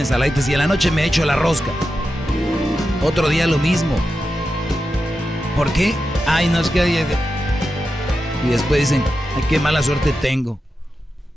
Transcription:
Already playing: A2 E3 A3
0.00 C4 E4 A4
0.11 G1 G2 D3 G3 A#3 D4 G4 G5, kick, closed hi-hat
0.23 G3 A#3 D4 G4, closed hi-hat
0.35 G1 G2 D3 G3 A#3 D4 G4 G5, closed hi-hat
0.60 G1 G2 D3 G3, closed hi-hat
0.82 G1 G2 D3 G3 A#3 D4 G4 D5, kick, snare, closed hi-hat
0.95 G3 A#3 D4 G4
1.07 G1 G2 D3 G3 A#3 D4 G4, kick, closed hi-hat
1.21 closed hi-hat
1.31 G1 G2 D3 G3 A#3 D4 G4, closed hi-hat
1.42 G3 A#3 D4 G4
1.54 G1 G2 D3 G3 A#3 D4 G4, closed hi-hat
1.65 C5
1.78 G1 G2 D3 G3 A#3 D4 G4, snare, closed hi-hat
1.91 G3 A#3 D4 G4
2.03 C2 G2 D3 G3 A#3 D4 G4, closed hi-hat
2.15 G3 A#3 D4 G4
2.27 A#1 A#2 D3 F3 A#3 D4 F4 C5, kick, closed hi-hat
2.52 A#1 A#2 F3 A#3 D5, closed hi-hat
2.65 closed hi-hat
2.75 A#1 A#2 D3 F3 A#3 D4 F4 F5, snare, closed hi-hat
2.89 kick
2.99 A#1 A#2 D3 F3 A#3 D4 F4 F5, kick, closed hi-hat
3.24 C2 C3 E3 G3 C4 E4 E5, closed hi-hat
3.35 G3 C4 E4
3.46 C2 C3 E3 G3 C4 E4 E5, closed hi-hat
3.71 A#1 C3 E3 G3 C4 E4 D5, snare, closed hi-hat
3.84 G3 C4 E4
3.96 A1 A2 E3 A3 C4 E4 C5, kick, closed hi-hat
4.09 A3 C4 E4, closed hi-hat
4.21 A1 A2 E3 A3 C4 E4, closed hi-hat
4.44 A1 A2 E3 A3, closed hi-hat
4.69 A1 A2 E3 A3 C4 E4, kick, snare, closed hi-hat
4.92 A1 A2 E3 A3 C4 E4, kick, closed hi-hat
5.06 closed hi-hat
5.18 A1 A2 E3 A3 C4 E4, closed hi-hat
5.29 A3 C4 E4
5.42 A1 A2 E3 A3 C4 E4, closed hi-hat
5.66 A1 A2 E3 A3 C4 E4 C5, snare, closed hi-hat
5.78 A3 C4 E4
5.90 C#2 A2 E3 A3 C4 E4, closed hi-hat
6.02 A3 C4 E4
6.14 D1 D2 A2 D3 A3 D4 F4 D5, kick, crash, cowbell
6.39 D1 D3 A3 D4 F4, closed hi-hat
6.64 D1 D2 A2 D3 A3 D4 F4, snare, closed hi-hat, cowbell
6.76 kick
6.87 A1 D3 A3 D4 F4 F5, closed hi-hat
7.01 A3 D4 F4, closed hi-hat
7.12 G1 G2 D3 G3 B3 D4 G4 A4 G5, kick, closed hi-hat, cowbell
7.36 G3 B3 D4 A4, closed hi-hat
7.49 kick
7.60 G1 G3 B3 D4 G4 A4, snare, closed hi-hat, cowbell
7.74 B3 D4 A4
7.85 G#1 G3 B3 D4 G4 A4 F5, closed hi-hat
7.97 B3 D4 A4
8.08 A1 A2 E3 A3 C4 E4 A4 E5, kick, closed hi-hat, cowbell
8.33 A1 E3 A3 C4 E4 A4, closed hi-hat
8.58 A1 A2 E3 A3 C4 E4 A4 C5, snare, closed hi-hat, cowbell
8.70 kick
8.81 E3 A3 C4 E4 A4, closed hi-hat
8.93 C4 E4 A4
9.05 G1 G2 D3 G3 A#3 D4 G4 A#4, kick, closed hi-hat, cowbell
9.29 G3 A#3 D4 A#4, closed hi-hat
9.42 kick, closed hi-hat
9.54 G1 G2 D3 G3 A#3 D4 G4 A#4 C5, snare, closed hi-hat, cowbell
9.66 G3 A#3 D4 A#4
9.78 G1 G3 A#3 D4 G4 A#4, closed hi-hat
9.89 G3 A#3 D4 A#4
10.02 D1 D2 A2 D3 A3 D4 F4 A4 D5, kick, cowbell, crash

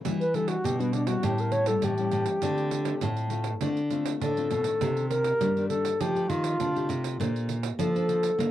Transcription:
0.05 E3 G3 D4 F#4, pandeiro
0.20 B4, pandeiro
0.34 G3 D4 F#4 A4, pandeiro
0.48 F#4, pandeiro
0.64 B2 G4, pandeiro
0.79 G3 B3 D4 F#4, pandeiro
0.93 D4, pandeiro
1.07 G3 C#4 E4 F#4, pandeiro
1.23 A2 G4, pandeiro
1.38 A#4, pandeiro
1.52 C#5, pandeiro
1.66 G3 C#4 E4 A4, pandeiro
1.82 A2 E3 G4, pandeiro
1.98 G3 C#4 E4, pandeiro
2.11 A2, pandeiro
2.26 pandeiro
2.42 D3 A3 C4 F4, pandeiro
2.58 pandeiro
2.71 pandeiro
2.85 A3 C4 F4, pandeiro
3.01 A2, pandeiro
3.17 pandeiro
3.30 A3 C4 F4, pandeiro
3.44 pandeiro
3.61 D3 A3 C4 F4, pandeiro
3.77 pandeiro
3.91 A3 C4 F4, pandeiro
4.06 pandeiro
4.20 A2 D3 A4, pandeiro
4.37 A3 C4 F4, pandeiro
4.51 B2, pandeiro
4.64 D#3 A#3 D4, pandeiro
4.81 C3, pandeiro
4.97 pandeiro
5.09 A#4, pandeiro
5.24 pandeiro
5.41 G2 D#3 G3 A#3 D4, pandeiro
5.56 D#3 A#3 D4, pandeiro
5.69 D#3 A#3 D4 A4, pandeiro
5.85 pandeiro
6.00 F3 A3 D#4 G4, pandeiro
6.15 A3 D#4 G4, pandeiro
6.29 D#3 F4, pandeiro
6.44 pandeiro
6.60 C3 D3, pandeiro
6.75 A3 D#4 G4, pandeiro
6.89 C3, pandeiro
7.04 pandeiro
7.20 A#2 A#3 D4 A4 C5, pandeiro
7.36 pandeiro
7.49 pandeiro
7.63 pandeiro
7.79 F3 D4 A4 C5, pandeiro
7.95 D4 A4 C5, pandeiro
8.08 D4 A4 C5, pandeiro
8.23 pandeiro
8.39 A#3, pandeiro

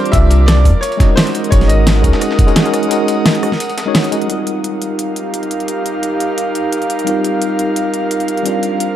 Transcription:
Already playing: C4 D4 F4 A#4 C5 D6
0.05 closed hi-hat
0.11 C2 G3 C4 D4 F4 E5, kick, closed hi-hat
0.16 A#4
0.31 closed hi-hat
0.46 D5, snare, closed hi-hat
0.64 F2 G3 C4 D4 F4 A#4, kick, closed hi-hat, open hi-hat
0.81 A#4 C#5 F#5 D#6, closed hi-hat
0.92 closed hi-hat
0.97 G#3 C#4 D#4 F#4, kick, snare, closed hi-hat
1.02 D#5
1.16 C5, snare, closed hi-hat, open hi-hat
1.27 closed hi-hat
1.35 closed hi-hat
1.44 closed hi-hat
1.50 G#1 G#3 C#4 D#4 F#4 C#5, kick, closed hi-hat
1.55 A#4
1.61 snare, closed hi-hat
1.68 D#5, closed hi-hat
1.87 snare, closed hi-hat
2.02 C#2 G#3 C#4 D#4 F#4, kick, closed hi-hat
2.07 A#4
2.13 snare
2.21 cross-stick, closed hi-hat
2.31 snare
2.39 kick, closed hi-hat
2.47 G#3 C#4 D#4 F#4 A#4, closed hi-hat
2.56 snare, closed hi-hat
2.64 G#3 C#4 D#4 F#4 A#4, closed hi-hat
2.73 cross-stick, closed hi-hat
2.83 closed hi-hat
2.88 G#3 C#4 D#4 F#4, closed hi-hat
2.93 A#4
3.08 closed hi-hat
3.26 snare, closed hi-hat
3.35 closed hi-hat
3.42 G#3 C#4 D#4 F#4 A#4, cross-stick, open hi-hat
3.52 snare
3.60 closed hi-hat
3.69 closed hi-hat
3.78 snare, closed hi-hat
3.85 G#3 C#4 D#4 F#4 C#5
3.95 snare, closed hi-hat, open hi-hat
4.04 closed hi-hat
4.11 G#3 C#4 D#4 F#4 A#4, closed hi-hat
4.21 closed hi-hat
4.27 G3 C4 D#4 F4 G4 A#4 F5, closed hi-hat
4.32 A#4
4.47 closed hi-hat
4.64 closed hi-hat
4.82 closed hi-hat
4.99 closed hi-hat
5.16 closed hi-hat
5.34 closed hi-hat
5.43 closed hi-hat
5.51 closed hi-hat
5.60 closed hi-hat
5.68 closed hi-hat
5.86 closed hi-hat
6.03 closed hi-hat
6.20 closed hi-hat
6.38 closed hi-hat
6.55 closed hi-hat
6.72 closed hi-hat
6.82 closed hi-hat
6.90 closed hi-hat
6.99 closed hi-hat
7.04 G3 C4 D#4 F4, closed hi-hat
7.10 A#4
7.24 closed hi-hat
7.42 closed hi-hat
7.59 closed hi-hat
7.76 closed hi-hat
7.94 closed hi-hat
8.11 closed hi-hat
8.20 closed hi-hat
8.28 closed hi-hat
8.37 closed hi-hat
8.43 G3 C4 D4 F4 C5, closed hi-hat
8.48 A#4
8.63 closed hi-hat
8.80 closed hi-hat

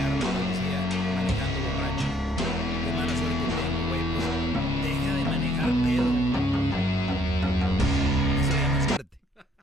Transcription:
Already playing: C#1 C#2 C#3
0.20 F#1 F#2 F#3, snare, ride
0.91 ride
1.29 C#1 C#2 C#3, kick, ride
2.00 C#1 C#2, ride
2.37 E1 E2 E3, snare, ride
3.08 ride
3.46 E1 E2 E3, snare
4.18 snare
4.54 C#1 C#2 C#3, high tom
5.25 E1 E2 E3, high tom
5.63 B1 B2 B3, mid tom
5.98 mid tom
6.33 C#2 C#3 C#4, mid tom
6.53 mid tom
6.72 F#1 F#2 F#3, mid tom
7.08 floor tom
7.42 floor tom
7.61 floor tom
7.80 C#1 C#2 C#3, kick, crash
8.51 crash
8.88 G1 G2 G3, snare, crash

